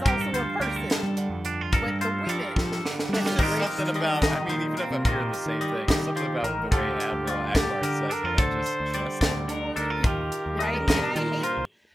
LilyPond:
<<
  \new Staff \with { instrumentName = "Clean electric guitar" } { \time 6/8 \key ees \lydian \tempo 4. = 72 bes'8 c''8 bes'8 a'8 r4 | bes'8 c''8 bes'8 a'8 r4 | bes'4 ees''8 ees''8 c''8 bes'8 | bes'4 ees''8 ees''8 c''8 bes'8 |
a'4 d''8 d''8 bes'8 a'8 | a'4 d''8 d''8 bes'8 a'8 | bes'4 ees''8 ees''8 c''8 bes'8 | }
  \new Staff \with { instrumentName = "Trumpet" } { \time 6/8 \key ees \lydian r2. | r2 r8 g'8 | ees'4 d'8 ees'4 f'8 | g'2~ g'8 bes'8 |
g'4 f'8 g'4 bes'8 | c''2 r8 bes'8 | g'4 bes'4 bes'8 c''8 | }
  \new Staff \with { instrumentName = "Clean electric guitar" } { \time 6/8 \key ees \lydian << { g'16 a'16 f'8 g'16 a'4~ a'16 d'16 f'16 | a'8 f'8 a'4. d'16 f'16 | <g c' f' g'>2~ <g c' f' g'>8 c'8 | f'2. |
f'2~ f'8 d'16 f'16 | a'2~ a'8 d'16 f'16 | f'2~ f'8 f'8 | } \\ { g,4 g4 d4 | g,4 g4 d4 | ees4 g4 bes,4 | ees4 g8 g8 f8 ees8 |
d4 g4 d4 | d4 g4 d4 | ees4 g4 bes,4 | } >> }
  \new Staff \with { instrumentName = "Picked electric bass" } { \clef bass \time 6/8 \key ees \lydian g,8 d,16 r16 d,8 r16 g8 f,8.~ | f,16 g,8. f16 r16 f8 r8 g8 | ees8 r16 ees8. ees16 r16 ees8 r16 c16 | bes,8 r16 ees8 r16 ees4 a,,8 |
d,8 r16 d,8. d,16 r16 d8 r16 f,16 | d,8 r16 d,8 r16 d,4 d,8 | ees,8 r16 ees,8. ees,16 r16 ees8 r16 c,16 | }
  \new DrumStaff \with { instrumentName = "Drums" } \drummode { \time 6/8 <hh bd>8 hh8 hh8 <hh sn>8 hh8 hh8 | <hh bd>8 hh8 hh8 <bd sn>16 sn16 sn16 sn16 sn16 sn16 | <cymc bd>8 hh8 hh8 <hh bd sn>8 hh8 hh8 | <hh bd>8 hh8 hh8 <hh bd sn>8 hh8 hh8 |
<hh bd>8 hh8 hh8 <hh bd sn>8 hh8 hh8 | <hh bd>8 hh8 hh8 <hh bd sn>8 hh8 hh8 | <hh bd>8 hh8 hh8 <hh bd sn>8 hh8 hh8 | }
>>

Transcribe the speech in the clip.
also a person but the women that's It's just something too about. I mean, even if I'm hearing the same thing, it's something about the way Admiral Ackbar says it. I just trust it more. right and i hate Mm.